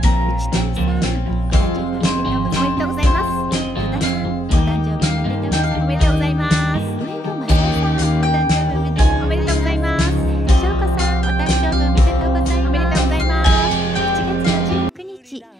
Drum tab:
CC |------|------|------|------|
RD |------|------|------|------|
HH |x-x-x-|x-x-x-|x-x-x-|x-x-x-|
SD |--o-o-|--o-o-|--o-o-|--o-o-|
BD |o-----|o-----|o-----|o-----|

CC |------|x-----|------|------|
RD |------|------|------|------|
HH |x-x---|--x-x-|x-x-x-|x-x-x-|
SD |--o---|----o-|----o-|----o-|
BD |o-----|o-----|o-----|o-----|

CC |------|x-----|
RD |------|-xx-x-|
HH |x-x-x-|------|
SD |----o-|----o-|
BD |o-----|o-----|